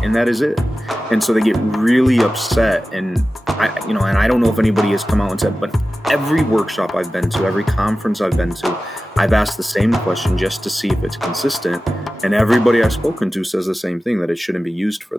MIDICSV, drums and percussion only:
0, 0, Header, 1, 3, 480
1, 0, Start_track
1, 0, Tempo, 645161
1, 1149, Time_signature, 4, 2, 24, 8
1, 9829, End_track
2, 0, Start_track
2, 0, Title_t, "Darbuka"
2, 430, Note_on_c, 9, 63, 76
2, 434, Note_on_c, 9, 64, 81
2, 504, Note_off_c, 9, 63, 0
2, 508, Note_off_c, 9, 64, 0
2, 570, Note_on_c, 9, 62, 57
2, 644, Note_off_c, 9, 62, 0
2, 909, Note_on_c, 9, 62, 56
2, 911, Note_on_c, 9, 63, 60
2, 984, Note_off_c, 9, 62, 0
2, 986, Note_off_c, 9, 63, 0
2, 1052, Note_on_c, 9, 63, 67
2, 1126, Note_off_c, 9, 63, 0
2, 1294, Note_on_c, 9, 63, 73
2, 1368, Note_off_c, 9, 63, 0
2, 1531, Note_on_c, 9, 64, 92
2, 1606, Note_off_c, 9, 64, 0
2, 1870, Note_on_c, 9, 63, 78
2, 1944, Note_off_c, 9, 63, 0
2, 2494, Note_on_c, 9, 62, 60
2, 2568, Note_off_c, 9, 62, 0
2, 2834, Note_on_c, 9, 62, 57
2, 2909, Note_off_c, 9, 62, 0
2, 2974, Note_on_c, 9, 64, 68
2, 3049, Note_off_c, 9, 64, 0
2, 3210, Note_on_c, 9, 63, 78
2, 3284, Note_off_c, 9, 63, 0
2, 3448, Note_on_c, 9, 64, 90
2, 3523, Note_off_c, 9, 64, 0
2, 3784, Note_on_c, 9, 64, 84
2, 3788, Note_on_c, 9, 63, 73
2, 3859, Note_off_c, 9, 64, 0
2, 3862, Note_off_c, 9, 63, 0
2, 4271, Note_on_c, 9, 63, 74
2, 4274, Note_on_c, 9, 64, 87
2, 4345, Note_off_c, 9, 63, 0
2, 4349, Note_off_c, 9, 64, 0
2, 4413, Note_on_c, 9, 62, 54
2, 4488, Note_off_c, 9, 62, 0
2, 4749, Note_on_c, 9, 62, 46
2, 4753, Note_on_c, 9, 63, 64
2, 4824, Note_off_c, 9, 62, 0
2, 4827, Note_off_c, 9, 63, 0
2, 4897, Note_on_c, 9, 63, 58
2, 4972, Note_off_c, 9, 63, 0
2, 5127, Note_on_c, 9, 63, 70
2, 5202, Note_off_c, 9, 63, 0
2, 5379, Note_on_c, 9, 64, 91
2, 5454, Note_off_c, 9, 64, 0
2, 5710, Note_on_c, 9, 63, 76
2, 5712, Note_on_c, 9, 64, 82
2, 5785, Note_off_c, 9, 63, 0
2, 5786, Note_off_c, 9, 64, 0
2, 6328, Note_on_c, 9, 62, 57
2, 6403, Note_off_c, 9, 62, 0
2, 6667, Note_on_c, 9, 62, 46
2, 6742, Note_off_c, 9, 62, 0
2, 6814, Note_on_c, 9, 64, 80
2, 6889, Note_off_c, 9, 64, 0
2, 7054, Note_on_c, 9, 63, 75
2, 7128, Note_off_c, 9, 63, 0
2, 7290, Note_on_c, 9, 64, 93
2, 7365, Note_off_c, 9, 64, 0
2, 7626, Note_on_c, 9, 63, 76
2, 7635, Note_on_c, 9, 64, 69
2, 7701, Note_off_c, 9, 63, 0
2, 7709, Note_off_c, 9, 64, 0
2, 8110, Note_on_c, 9, 63, 76
2, 8111, Note_on_c, 9, 64, 89
2, 8184, Note_off_c, 9, 63, 0
2, 8185, Note_off_c, 9, 64, 0
2, 8251, Note_on_c, 9, 62, 52
2, 8326, Note_off_c, 9, 62, 0
2, 8589, Note_on_c, 9, 63, 57
2, 8596, Note_on_c, 9, 62, 45
2, 8663, Note_off_c, 9, 63, 0
2, 8670, Note_off_c, 9, 62, 0
2, 8730, Note_on_c, 9, 63, 61
2, 8804, Note_off_c, 9, 63, 0
2, 8976, Note_on_c, 9, 63, 71
2, 9051, Note_off_c, 9, 63, 0
2, 9218, Note_on_c, 9, 64, 83
2, 9293, Note_off_c, 9, 64, 0
2, 9547, Note_on_c, 9, 63, 71
2, 9622, Note_off_c, 9, 63, 0
2, 9829, End_track
3, 0, Start_track
3, 0, Title_t, "Drums"
3, 100, Note_on_c, 9, 82, 39
3, 174, Note_off_c, 9, 82, 0
3, 196, Note_on_c, 9, 82, 30
3, 271, Note_off_c, 9, 82, 0
3, 428, Note_on_c, 9, 36, 94
3, 428, Note_on_c, 9, 64, 78
3, 434, Note_on_c, 9, 82, 70
3, 502, Note_off_c, 9, 64, 0
3, 503, Note_off_c, 9, 36, 0
3, 509, Note_off_c, 9, 82, 0
3, 577, Note_on_c, 9, 82, 41
3, 652, Note_off_c, 9, 82, 0
3, 668, Note_on_c, 9, 39, 102
3, 675, Note_on_c, 9, 82, 31
3, 742, Note_off_c, 9, 39, 0
3, 749, Note_off_c, 9, 82, 0
3, 916, Note_on_c, 9, 82, 72
3, 990, Note_off_c, 9, 82, 0
3, 1058, Note_on_c, 9, 82, 42
3, 1133, Note_off_c, 9, 82, 0
3, 1148, Note_on_c, 9, 64, 76
3, 1155, Note_on_c, 9, 82, 32
3, 1222, Note_off_c, 9, 64, 0
3, 1230, Note_off_c, 9, 82, 0
3, 1394, Note_on_c, 9, 82, 73
3, 1469, Note_off_c, 9, 82, 0
3, 1539, Note_on_c, 9, 82, 40
3, 1613, Note_off_c, 9, 82, 0
3, 1631, Note_on_c, 9, 39, 98
3, 1638, Note_on_c, 9, 82, 33
3, 1705, Note_off_c, 9, 39, 0
3, 1712, Note_off_c, 9, 82, 0
3, 1869, Note_on_c, 9, 36, 102
3, 1871, Note_on_c, 9, 64, 81
3, 1878, Note_on_c, 9, 82, 82
3, 1943, Note_off_c, 9, 36, 0
3, 1945, Note_off_c, 9, 64, 0
3, 1952, Note_off_c, 9, 82, 0
3, 2020, Note_on_c, 9, 82, 43
3, 2095, Note_off_c, 9, 82, 0
3, 2118, Note_on_c, 9, 82, 31
3, 2192, Note_off_c, 9, 82, 0
3, 2349, Note_on_c, 9, 36, 96
3, 2358, Note_on_c, 9, 82, 73
3, 2423, Note_off_c, 9, 36, 0
3, 2432, Note_off_c, 9, 82, 0
3, 2500, Note_on_c, 9, 82, 44
3, 2575, Note_off_c, 9, 82, 0
3, 2592, Note_on_c, 9, 39, 104
3, 2592, Note_on_c, 9, 64, 74
3, 2599, Note_on_c, 9, 82, 34
3, 2666, Note_off_c, 9, 39, 0
3, 2666, Note_off_c, 9, 64, 0
3, 2673, Note_off_c, 9, 82, 0
3, 2837, Note_on_c, 9, 82, 71
3, 2912, Note_off_c, 9, 82, 0
3, 2979, Note_on_c, 9, 82, 42
3, 3054, Note_off_c, 9, 82, 0
3, 3069, Note_on_c, 9, 36, 120
3, 3077, Note_on_c, 9, 82, 31
3, 3144, Note_off_c, 9, 36, 0
3, 3151, Note_off_c, 9, 82, 0
3, 3310, Note_on_c, 9, 64, 72
3, 3317, Note_on_c, 9, 82, 75
3, 3385, Note_off_c, 9, 64, 0
3, 3392, Note_off_c, 9, 82, 0
3, 3459, Note_on_c, 9, 82, 41
3, 3533, Note_off_c, 9, 82, 0
3, 3551, Note_on_c, 9, 39, 93
3, 3558, Note_on_c, 9, 82, 35
3, 3625, Note_off_c, 9, 39, 0
3, 3632, Note_off_c, 9, 82, 0
3, 3790, Note_on_c, 9, 36, 107
3, 3796, Note_on_c, 9, 82, 81
3, 3864, Note_off_c, 9, 36, 0
3, 3870, Note_off_c, 9, 82, 0
3, 3938, Note_on_c, 9, 82, 44
3, 4012, Note_off_c, 9, 82, 0
3, 4029, Note_on_c, 9, 64, 73
3, 4036, Note_on_c, 9, 82, 33
3, 4103, Note_off_c, 9, 64, 0
3, 4111, Note_off_c, 9, 82, 0
3, 4270, Note_on_c, 9, 36, 102
3, 4276, Note_on_c, 9, 82, 72
3, 4344, Note_off_c, 9, 36, 0
3, 4350, Note_off_c, 9, 82, 0
3, 4418, Note_on_c, 9, 82, 43
3, 4492, Note_off_c, 9, 82, 0
3, 4509, Note_on_c, 9, 39, 106
3, 4516, Note_on_c, 9, 82, 33
3, 4583, Note_off_c, 9, 39, 0
3, 4590, Note_off_c, 9, 82, 0
3, 4746, Note_on_c, 9, 64, 74
3, 4753, Note_on_c, 9, 82, 76
3, 4820, Note_off_c, 9, 64, 0
3, 4827, Note_off_c, 9, 82, 0
3, 4897, Note_on_c, 9, 82, 44
3, 4971, Note_off_c, 9, 82, 0
3, 4996, Note_on_c, 9, 82, 31
3, 5070, Note_off_c, 9, 82, 0
3, 5236, Note_on_c, 9, 82, 74
3, 5310, Note_off_c, 9, 82, 0
3, 5377, Note_on_c, 9, 82, 43
3, 5451, Note_off_c, 9, 82, 0
3, 5468, Note_on_c, 9, 39, 91
3, 5468, Note_on_c, 9, 64, 73
3, 5475, Note_on_c, 9, 82, 31
3, 5542, Note_off_c, 9, 39, 0
3, 5542, Note_off_c, 9, 64, 0
3, 5549, Note_off_c, 9, 82, 0
3, 5709, Note_on_c, 9, 36, 107
3, 5714, Note_on_c, 9, 82, 79
3, 5783, Note_off_c, 9, 36, 0
3, 5789, Note_off_c, 9, 82, 0
3, 5859, Note_on_c, 9, 82, 44
3, 5934, Note_off_c, 9, 82, 0
3, 5956, Note_on_c, 9, 82, 31
3, 6031, Note_off_c, 9, 82, 0
3, 6188, Note_on_c, 9, 64, 65
3, 6189, Note_on_c, 9, 36, 105
3, 6195, Note_on_c, 9, 82, 78
3, 6263, Note_off_c, 9, 64, 0
3, 6264, Note_off_c, 9, 36, 0
3, 6270, Note_off_c, 9, 82, 0
3, 6337, Note_on_c, 9, 82, 42
3, 6412, Note_off_c, 9, 82, 0
3, 6429, Note_on_c, 9, 39, 89
3, 6436, Note_on_c, 9, 82, 33
3, 6503, Note_off_c, 9, 39, 0
3, 6511, Note_off_c, 9, 82, 0
3, 6675, Note_on_c, 9, 82, 75
3, 6749, Note_off_c, 9, 82, 0
3, 6819, Note_on_c, 9, 82, 45
3, 6893, Note_off_c, 9, 82, 0
3, 6909, Note_on_c, 9, 36, 108
3, 6916, Note_on_c, 9, 82, 29
3, 6983, Note_off_c, 9, 36, 0
3, 6990, Note_off_c, 9, 82, 0
3, 7156, Note_on_c, 9, 82, 74
3, 7230, Note_off_c, 9, 82, 0
3, 7298, Note_on_c, 9, 82, 41
3, 7372, Note_off_c, 9, 82, 0
3, 7390, Note_on_c, 9, 39, 92
3, 7390, Note_on_c, 9, 64, 73
3, 7397, Note_on_c, 9, 82, 31
3, 7465, Note_off_c, 9, 39, 0
3, 7465, Note_off_c, 9, 64, 0
3, 7472, Note_off_c, 9, 82, 0
3, 7629, Note_on_c, 9, 36, 96
3, 7638, Note_on_c, 9, 82, 76
3, 7703, Note_off_c, 9, 36, 0
3, 7712, Note_off_c, 9, 82, 0
3, 7780, Note_on_c, 9, 82, 44
3, 7855, Note_off_c, 9, 82, 0
3, 7876, Note_on_c, 9, 82, 30
3, 7951, Note_off_c, 9, 82, 0
3, 8108, Note_on_c, 9, 36, 92
3, 8109, Note_on_c, 9, 64, 70
3, 8116, Note_on_c, 9, 82, 69
3, 8183, Note_off_c, 9, 36, 0
3, 8183, Note_off_c, 9, 64, 0
3, 8190, Note_off_c, 9, 82, 0
3, 8259, Note_on_c, 9, 82, 39
3, 8333, Note_off_c, 9, 82, 0
3, 8349, Note_on_c, 9, 39, 96
3, 8356, Note_on_c, 9, 82, 33
3, 8423, Note_off_c, 9, 39, 0
3, 8430, Note_off_c, 9, 82, 0
3, 8596, Note_on_c, 9, 82, 74
3, 8670, Note_off_c, 9, 82, 0
3, 8738, Note_on_c, 9, 82, 42
3, 8812, Note_off_c, 9, 82, 0
3, 8828, Note_on_c, 9, 64, 72
3, 8835, Note_on_c, 9, 82, 29
3, 8902, Note_off_c, 9, 64, 0
3, 8909, Note_off_c, 9, 82, 0
3, 9076, Note_on_c, 9, 82, 71
3, 9150, Note_off_c, 9, 82, 0
3, 9220, Note_on_c, 9, 82, 39
3, 9294, Note_off_c, 9, 82, 0
3, 9311, Note_on_c, 9, 39, 97
3, 9318, Note_on_c, 9, 82, 31
3, 9385, Note_off_c, 9, 39, 0
3, 9392, Note_off_c, 9, 82, 0
3, 9549, Note_on_c, 9, 36, 98
3, 9552, Note_on_c, 9, 64, 79
3, 9559, Note_on_c, 9, 82, 75
3, 9623, Note_off_c, 9, 36, 0
3, 9626, Note_off_c, 9, 64, 0
3, 9633, Note_off_c, 9, 82, 0
3, 9700, Note_on_c, 9, 82, 42
3, 9774, Note_off_c, 9, 82, 0
3, 9798, Note_on_c, 9, 82, 32
3, 9829, Note_off_c, 9, 82, 0
3, 9829, End_track
0, 0, End_of_file